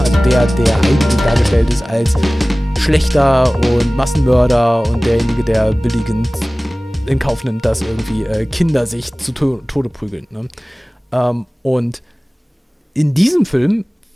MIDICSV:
0, 0, Header, 1, 6, 480
1, 0, Start_track
1, 0, Tempo, 348837
1, 189, Time_signature, 4, 2, 24, 8
1, 19374, End_track
2, 0, Start_track
2, 0, Title_t, "Synth drone"
2, 0, Program_c, 0, 95
2, 0, Note_on_c, 0, 70, 82
2, 2100, Note_off_c, 0, 70, 0
2, 2117, Note_on_c, 0, 70, 83
2, 17483, Note_off_c, 0, 70, 0
2, 19374, End_track
3, 0, Start_track
3, 0, Title_t, "Ambient pad"
3, 0, Program_c, 1, 92
3, 0, Note_on_c, 1, 55, 80
3, 0, Note_on_c, 1, 62, 94
3, 0, Note_on_c, 1, 70, 95
3, 0, Note_on_c, 1, 76, 79
3, 2103, Note_off_c, 1, 70, 0
3, 2106, Note_off_c, 1, 76, 0
3, 2109, Note_off_c, 1, 62, 0
3, 2111, Note_off_c, 1, 55, 0
3, 19374, End_track
4, 0, Start_track
4, 0, Title_t, "Koto"
4, 0, Program_c, 2, 107
4, 0, Note_on_c, 2, 55, 109
4, 0, Note_on_c, 2, 58, 78
4, 0, Note_on_c, 2, 60, 84
4, 0, Note_on_c, 2, 62, 76
4, 172, Note_off_c, 2, 55, 0
4, 189, Note_on_c, 2, 55, 99
4, 426, Note_off_c, 2, 58, 0
4, 432, Note_on_c, 2, 58, 76
4, 1144, Note_off_c, 2, 60, 0
4, 1149, Note_on_c, 2, 60, 85
4, 1371, Note_off_c, 2, 55, 0
4, 1387, Note_on_c, 2, 55, 74
4, 1613, Note_off_c, 2, 55, 0
4, 1629, Note_on_c, 2, 55, 101
4, 2085, Note_off_c, 2, 62, 0
4, 2177, Note_off_c, 2, 55, 0
4, 4266, Note_off_c, 2, 58, 0
4, 4727, Note_off_c, 2, 60, 0
4, 19374, End_track
5, 0, Start_track
5, 0, Title_t, "808-style bass"
5, 0, Program_c, 3, 38
5, 0, Note_on_c, 3, 34, 81
5, 1018, Note_off_c, 3, 34, 0
5, 1034, Note_on_c, 3, 38, 106
5, 1627, Note_on_c, 3, 26, 95
5, 1647, Note_off_c, 3, 38, 0
5, 1849, Note_off_c, 3, 26, 0
5, 1868, Note_on_c, 3, 43, 89
5, 2090, Note_off_c, 3, 43, 0
5, 2109, Note_on_c, 3, 31, 92
5, 2459, Note_off_c, 3, 31, 0
5, 2959, Note_on_c, 3, 38, 97
5, 3296, Note_off_c, 3, 38, 0
5, 3314, Note_on_c, 3, 31, 99
5, 3776, Note_off_c, 3, 31, 0
5, 3794, Note_on_c, 3, 34, 84
5, 4861, Note_off_c, 3, 34, 0
5, 4877, Note_on_c, 3, 38, 102
5, 5215, Note_off_c, 3, 38, 0
5, 5230, Note_on_c, 3, 31, 91
5, 5694, Note_off_c, 3, 31, 0
5, 5709, Note_on_c, 3, 33, 90
5, 5930, Note_off_c, 3, 33, 0
5, 5952, Note_on_c, 3, 31, 95
5, 6301, Note_off_c, 3, 31, 0
5, 6798, Note_on_c, 3, 38, 106
5, 7135, Note_off_c, 3, 38, 0
5, 7150, Note_on_c, 3, 31, 96
5, 7614, Note_off_c, 3, 31, 0
5, 7627, Note_on_c, 3, 34, 82
5, 8698, Note_off_c, 3, 34, 0
5, 8716, Note_on_c, 3, 38, 100
5, 9195, Note_on_c, 3, 43, 87
5, 9216, Note_off_c, 3, 38, 0
5, 9774, Note_off_c, 3, 43, 0
5, 9790, Note_on_c, 3, 31, 94
5, 10139, Note_off_c, 3, 31, 0
5, 10632, Note_on_c, 3, 38, 100
5, 10972, Note_off_c, 3, 38, 0
5, 10982, Note_on_c, 3, 31, 99
5, 11451, Note_off_c, 3, 31, 0
5, 11467, Note_on_c, 3, 34, 82
5, 12538, Note_off_c, 3, 34, 0
5, 12557, Note_on_c, 3, 38, 99
5, 12895, Note_off_c, 3, 38, 0
5, 12912, Note_on_c, 3, 31, 92
5, 13376, Note_off_c, 3, 31, 0
5, 13390, Note_on_c, 3, 33, 89
5, 13611, Note_off_c, 3, 33, 0
5, 13629, Note_on_c, 3, 31, 93
5, 13979, Note_off_c, 3, 31, 0
5, 14478, Note_on_c, 3, 38, 100
5, 14815, Note_off_c, 3, 38, 0
5, 14828, Note_on_c, 3, 31, 94
5, 15294, Note_off_c, 3, 31, 0
5, 15310, Note_on_c, 3, 34, 81
5, 16380, Note_off_c, 3, 34, 0
5, 16399, Note_on_c, 3, 38, 98
5, 16992, Note_on_c, 3, 26, 89
5, 17012, Note_off_c, 3, 38, 0
5, 17212, Note_off_c, 3, 26, 0
5, 17229, Note_on_c, 3, 43, 80
5, 17451, Note_off_c, 3, 43, 0
5, 19374, End_track
6, 0, Start_track
6, 0, Title_t, "Drums"
6, 71, Note_on_c, 9, 82, 69
6, 184, Note_on_c, 9, 36, 113
6, 208, Note_off_c, 9, 82, 0
6, 322, Note_off_c, 9, 36, 0
6, 423, Note_on_c, 9, 42, 80
6, 552, Note_on_c, 9, 40, 42
6, 561, Note_off_c, 9, 42, 0
6, 666, Note_on_c, 9, 82, 41
6, 690, Note_off_c, 9, 40, 0
6, 804, Note_off_c, 9, 82, 0
6, 905, Note_on_c, 9, 36, 60
6, 905, Note_on_c, 9, 38, 60
6, 905, Note_on_c, 9, 42, 67
6, 905, Note_on_c, 9, 82, 68
6, 1042, Note_off_c, 9, 36, 0
6, 1043, Note_off_c, 9, 38, 0
6, 1043, Note_off_c, 9, 42, 0
6, 1043, Note_off_c, 9, 82, 0
6, 1145, Note_on_c, 9, 38, 118
6, 1282, Note_off_c, 9, 38, 0
6, 1386, Note_on_c, 9, 40, 88
6, 1386, Note_on_c, 9, 42, 83
6, 1516, Note_off_c, 9, 42, 0
6, 1516, Note_on_c, 9, 42, 39
6, 1516, Note_on_c, 9, 82, 76
6, 1524, Note_off_c, 9, 40, 0
6, 1631, Note_on_c, 9, 37, 58
6, 1654, Note_off_c, 9, 42, 0
6, 1654, Note_off_c, 9, 82, 0
6, 1761, Note_off_c, 9, 37, 0
6, 1761, Note_on_c, 9, 37, 63
6, 1867, Note_on_c, 9, 36, 104
6, 1874, Note_off_c, 9, 37, 0
6, 1874, Note_on_c, 9, 37, 87
6, 1874, Note_on_c, 9, 42, 66
6, 2000, Note_off_c, 9, 37, 0
6, 2000, Note_on_c, 9, 37, 81
6, 2000, Note_on_c, 9, 82, 66
6, 2005, Note_off_c, 9, 36, 0
6, 2011, Note_off_c, 9, 42, 0
6, 2109, Note_on_c, 9, 36, 120
6, 2138, Note_off_c, 9, 37, 0
6, 2138, Note_off_c, 9, 82, 0
6, 2247, Note_off_c, 9, 36, 0
6, 2350, Note_on_c, 9, 42, 73
6, 2488, Note_off_c, 9, 42, 0
6, 2829, Note_on_c, 9, 36, 102
6, 2833, Note_on_c, 9, 42, 69
6, 2967, Note_off_c, 9, 36, 0
6, 2971, Note_off_c, 9, 42, 0
6, 3071, Note_on_c, 9, 38, 114
6, 3209, Note_off_c, 9, 38, 0
6, 3311, Note_on_c, 9, 40, 81
6, 3311, Note_on_c, 9, 42, 79
6, 3440, Note_off_c, 9, 40, 0
6, 3440, Note_on_c, 9, 40, 84
6, 3449, Note_off_c, 9, 42, 0
6, 3578, Note_off_c, 9, 40, 0
6, 3793, Note_on_c, 9, 42, 62
6, 3931, Note_off_c, 9, 42, 0
6, 4031, Note_on_c, 9, 36, 113
6, 4168, Note_off_c, 9, 36, 0
6, 4272, Note_on_c, 9, 42, 74
6, 4399, Note_on_c, 9, 40, 35
6, 4409, Note_off_c, 9, 42, 0
6, 4537, Note_off_c, 9, 40, 0
6, 4751, Note_on_c, 9, 36, 66
6, 4753, Note_on_c, 9, 42, 65
6, 4888, Note_off_c, 9, 36, 0
6, 4890, Note_off_c, 9, 42, 0
6, 4992, Note_on_c, 9, 38, 117
6, 5130, Note_off_c, 9, 38, 0
6, 5232, Note_on_c, 9, 40, 80
6, 5232, Note_on_c, 9, 42, 84
6, 5370, Note_off_c, 9, 40, 0
6, 5370, Note_off_c, 9, 42, 0
6, 5711, Note_on_c, 9, 36, 109
6, 5714, Note_on_c, 9, 42, 65
6, 5848, Note_off_c, 9, 36, 0
6, 5851, Note_off_c, 9, 42, 0
6, 5951, Note_on_c, 9, 36, 119
6, 6089, Note_off_c, 9, 36, 0
6, 6193, Note_on_c, 9, 42, 76
6, 6331, Note_off_c, 9, 42, 0
6, 6671, Note_on_c, 9, 36, 110
6, 6674, Note_on_c, 9, 42, 65
6, 6808, Note_off_c, 9, 36, 0
6, 6812, Note_off_c, 9, 42, 0
6, 6912, Note_on_c, 9, 38, 124
6, 7049, Note_off_c, 9, 38, 0
6, 7150, Note_on_c, 9, 40, 80
6, 7150, Note_on_c, 9, 42, 79
6, 7278, Note_off_c, 9, 40, 0
6, 7278, Note_on_c, 9, 40, 79
6, 7288, Note_off_c, 9, 42, 0
6, 7415, Note_off_c, 9, 40, 0
6, 7630, Note_on_c, 9, 42, 65
6, 7768, Note_off_c, 9, 42, 0
6, 7870, Note_on_c, 9, 36, 116
6, 8007, Note_off_c, 9, 36, 0
6, 8114, Note_on_c, 9, 42, 68
6, 8239, Note_on_c, 9, 40, 35
6, 8252, Note_off_c, 9, 42, 0
6, 8376, Note_off_c, 9, 40, 0
6, 8590, Note_on_c, 9, 36, 59
6, 8593, Note_on_c, 9, 42, 62
6, 8727, Note_off_c, 9, 36, 0
6, 8731, Note_off_c, 9, 42, 0
6, 8830, Note_on_c, 9, 38, 121
6, 8967, Note_off_c, 9, 38, 0
6, 9068, Note_on_c, 9, 40, 66
6, 9068, Note_on_c, 9, 42, 73
6, 9148, Note_off_c, 9, 40, 0
6, 9148, Note_on_c, 9, 40, 56
6, 9206, Note_off_c, 9, 42, 0
6, 9231, Note_off_c, 9, 40, 0
6, 9231, Note_on_c, 9, 40, 48
6, 9369, Note_off_c, 9, 40, 0
6, 9550, Note_on_c, 9, 36, 108
6, 9552, Note_on_c, 9, 42, 60
6, 9687, Note_off_c, 9, 36, 0
6, 9689, Note_off_c, 9, 42, 0
6, 9790, Note_on_c, 9, 36, 114
6, 9927, Note_off_c, 9, 36, 0
6, 10031, Note_on_c, 9, 42, 70
6, 10169, Note_off_c, 9, 42, 0
6, 10509, Note_on_c, 9, 36, 104
6, 10512, Note_on_c, 9, 42, 59
6, 10647, Note_off_c, 9, 36, 0
6, 10650, Note_off_c, 9, 42, 0
6, 10751, Note_on_c, 9, 38, 114
6, 10889, Note_off_c, 9, 38, 0
6, 10995, Note_on_c, 9, 40, 74
6, 10995, Note_on_c, 9, 42, 74
6, 11118, Note_off_c, 9, 40, 0
6, 11118, Note_on_c, 9, 40, 74
6, 11133, Note_off_c, 9, 42, 0
6, 11256, Note_off_c, 9, 40, 0
6, 11474, Note_on_c, 9, 42, 59
6, 11611, Note_off_c, 9, 42, 0
6, 11709, Note_on_c, 9, 36, 104
6, 11847, Note_off_c, 9, 36, 0
6, 11952, Note_on_c, 9, 42, 68
6, 12082, Note_on_c, 9, 40, 36
6, 12090, Note_off_c, 9, 42, 0
6, 12220, Note_off_c, 9, 40, 0
6, 12429, Note_on_c, 9, 36, 55
6, 12433, Note_on_c, 9, 42, 57
6, 12567, Note_off_c, 9, 36, 0
6, 12571, Note_off_c, 9, 42, 0
6, 12671, Note_on_c, 9, 38, 105
6, 12809, Note_off_c, 9, 38, 0
6, 12909, Note_on_c, 9, 40, 76
6, 12909, Note_on_c, 9, 42, 70
6, 13046, Note_off_c, 9, 40, 0
6, 13046, Note_off_c, 9, 42, 0
6, 13389, Note_on_c, 9, 36, 98
6, 13391, Note_on_c, 9, 42, 57
6, 13527, Note_off_c, 9, 36, 0
6, 13528, Note_off_c, 9, 42, 0
6, 13629, Note_on_c, 9, 36, 105
6, 13767, Note_off_c, 9, 36, 0
6, 13870, Note_on_c, 9, 42, 70
6, 14007, Note_off_c, 9, 42, 0
6, 14349, Note_on_c, 9, 36, 94
6, 14350, Note_on_c, 9, 42, 61
6, 14487, Note_off_c, 9, 36, 0
6, 14487, Note_off_c, 9, 42, 0
6, 14590, Note_on_c, 9, 38, 109
6, 14728, Note_off_c, 9, 38, 0
6, 14829, Note_on_c, 9, 40, 78
6, 14829, Note_on_c, 9, 42, 74
6, 14957, Note_off_c, 9, 40, 0
6, 14957, Note_on_c, 9, 40, 80
6, 14966, Note_off_c, 9, 42, 0
6, 15094, Note_off_c, 9, 40, 0
6, 15310, Note_on_c, 9, 42, 60
6, 15447, Note_off_c, 9, 42, 0
6, 15549, Note_on_c, 9, 36, 104
6, 15686, Note_off_c, 9, 36, 0
6, 15789, Note_on_c, 9, 42, 69
6, 15917, Note_on_c, 9, 40, 35
6, 15926, Note_off_c, 9, 42, 0
6, 16054, Note_off_c, 9, 40, 0
6, 16268, Note_on_c, 9, 38, 52
6, 16268, Note_on_c, 9, 42, 63
6, 16269, Note_on_c, 9, 36, 55
6, 16406, Note_off_c, 9, 36, 0
6, 16406, Note_off_c, 9, 38, 0
6, 16406, Note_off_c, 9, 42, 0
6, 16511, Note_on_c, 9, 38, 104
6, 16649, Note_off_c, 9, 38, 0
6, 16753, Note_on_c, 9, 40, 79
6, 16753, Note_on_c, 9, 42, 76
6, 16878, Note_off_c, 9, 42, 0
6, 16878, Note_on_c, 9, 42, 37
6, 16890, Note_off_c, 9, 40, 0
6, 17016, Note_off_c, 9, 42, 0
6, 17229, Note_on_c, 9, 36, 100
6, 17230, Note_on_c, 9, 42, 58
6, 17367, Note_off_c, 9, 36, 0
6, 17368, Note_off_c, 9, 42, 0
6, 19374, End_track
0, 0, End_of_file